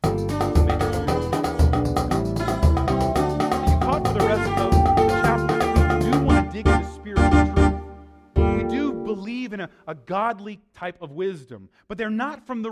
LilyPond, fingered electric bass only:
\new Staff \with { instrumentName = "Fingered electric bass" } { \clef bass \time 4/4 \key g \minor \tempo 4 = 115 g,,4 g,,4 e,,8 r8 b,,8. b,,16 | a,,4 c,4 d,8 r8 a,,8. a,,16 | g,,4 g,,4 d,8 r8 d,8. d,16 | g,,16 r8 g,,16 r8. g,,16 g,,16 r16 g,,16 r4 r16 |
g,,8 r2. r8 | }